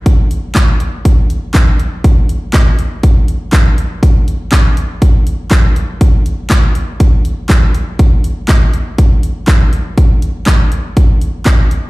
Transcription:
\new DrumStaff \with { instrumentName = "Drums" } \drummode { \time 4/4 \tempo 4 = 121 <hh bd>8 hh8 <hc hh bd sn>8 hh8 <hh bd>8 hh8 <hc hh bd sn>8 hh8 | <hh bd>8 hh8 <hc hh bd sn>8 hh8 <hh bd>8 hh8 <hc hh bd sn>8 hh8 | <hh bd>8 hh8 <hc hh bd sn>8 hh8 <hh bd>8 hh8 <hc hh bd sn>8 hh8 | <hh bd>8 hh8 <hc hh bd sn>8 hh8 <hh bd>8 hh8 <hc hh bd sn>8 hh8 |
<hh bd>8 hh8 <hc hh bd sn>8 hh8 <hh bd>8 hh8 <hc hh bd sn>8 hh8 | <hh bd>8 hh8 <hc hh bd sn>8 hh8 <hh bd>8 hh8 <hc hh bd sn>8 hh8 | }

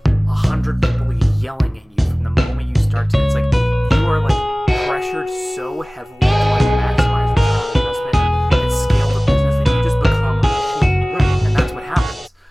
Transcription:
<<
  \new Staff \with { instrumentName = "Clean electric guitar" } { \time 4/4 \key gis \minor \tempo 4 = 78 r1 | cis''8 b'8 ais'8 gis'8 fis'4. r8 | gis'4 gis'8 ais'8 b'8 gis'8 b'4 | cis''8 b'8 ais'8 gis'8 fis'4. r8 | }
  \new Staff \with { instrumentName = "Reed electric piano" } { \time 4/4 \key gis \minor r1 | r1 | r8 <b dis' gis'>8 r2. | r1 | }
  \new Staff \with { instrumentName = "Clean electric guitar" } { \time 4/4 \key gis \minor r1 | r1 | r8 <gis b dis' gis'>8 r8 <gis b dis' gis'>8 r8 <gis b e' gis'>8 r8 <gis b e' gis'>8 | r8 <gis cis' e' gis'>8 r8 <gis cis' e' gis'>8 r8 <fis ais cis' fis'>8 r8 <fis ais cis' fis'>8 | }
  \new Staff \with { instrumentName = "Tonewheel organ" } { \time 4/4 \key gis \minor r1 | r1 | r16 <gis, dis>16 <gis b dis'>16 <gis, dis>16 r16 <gis, dis>16 <gis b dis'>16 <gis, dis>16 r8 <b e'>16 r8. <gis b e'>16 <b e'>16 | r8 <gis cis' e'>16 r8. <gis cis' e'>16 cis16 r16 <fis, cis>16 <ais cis' fis'>16 r8 <fis, cis>16 <ais cis' fis'>16 <fis, cis>16 | }
  \new Staff \with { instrumentName = "Fingered electric bass" } { \clef bass \time 4/4 \key gis \minor gis,,8 b,,8 ais,,8 gis,,16 r8. e,,8 b,,8 gis,,8 | cis,8 ais,,8 gis,,8 r2 r8 | gis,,8 b,,8 ais,,8 gis,,16 r8. e,,8 b,,8 gis,,8 | cis,8 ais,,8 gis,,8 r8 fis,,16 r16 fis,,16 gis,,16 r4 | }
  \new DrumStaff \with { instrumentName = "Drums" } \drummode { \time 4/4 bd8 <hh bd>8 <bd ss>8 <hh bd>8 bd8 <hh bd>8 <bd ss>8 <hh bd>8 | bd8 <hh bd>8 <bd ss>8 <hh bd>8 <cymc bd>4 r4 | <cymc bd>8 <hh bd>8 <bd ss>8 <hho bd>8 <hhp bd ss>8 <hh bd>8 <bd ss>8 <hho bd>8 | <hhp bd>8 <hh bd>8 <bd ss>8 <hho bd>8 <hhp bd>8 <hho bd>8 <hhp bd ss>8 <hho bd>8 | }
>>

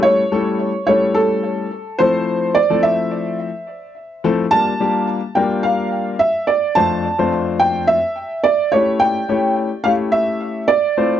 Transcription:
<<
  \new Staff \with { instrumentName = "Felt piano" } { \time 4/4 \key a \phrygian \tempo 4 = 107 cis''4. cis''8 a'4. c''8~ | c''8 d''8 e''2~ e''8 r8 | a''4 r8 g''8 f''4 e''8 d''8 | a''4 r8 g''8 e''4 d''8 cis''8 |
g''4. f''8 e''4 d''4 | }
  \new Staff \with { instrumentName = "Grand piano" } { \time 4/4 \key a \phrygian <g a cis' e' a'>16 r16 <g a cis' e' a'>8. r16 <g a cis' e' a'>4. r8 <f a c' e' a'>8~ | <f a c' e' a'>8 r16 <f a c' e' a'>4. r4 r16 <f a c' e' a'>16 r16 | <g bes d' f' bes'>16 r16 <g bes d' f' g'>8. r16 <g bes d' f' bes'>4. r4 | <f, a c' d' f' c''>8 r16 <f, a c' d' f' c''>4. r4 r16 <a cis' e' g' cis''>8~ |
<a cis' e' g' cis''>16 r16 <a cis' e' g' cis''>8. r16 <a cis' e' g' cis''>4. r8 <a c' e' f' c''>8 | }
>>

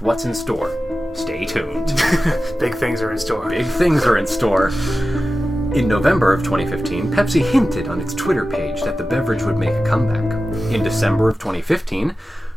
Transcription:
<<
  \new Staff \with { instrumentName = "Felt piano" } { \time 4/4 \key a \dorian \tempo 4 = 106 e'8 e'8 c''8 e'8 e'8 a'8 e'8 e'8 | c''8 e'8 e'8 a'8 e'8 e'8 c''8 e'8 | d'8 g'8 d'8 d'8 b'8 d'8 d'8 g'8 | d'8 d'8 b'8 d'8 d'8 g'8 d''8 d''8 |
e'8 e'8 c''8 e'8 e'8 a'8 e'8 e'8 | }
  \new Staff \with { instrumentName = "Double bass section" } { \clef bass \time 4/4 \key a \dorian r1 | r1 | b,,1~ | b,,2 r2 |
a,,1 | }
>>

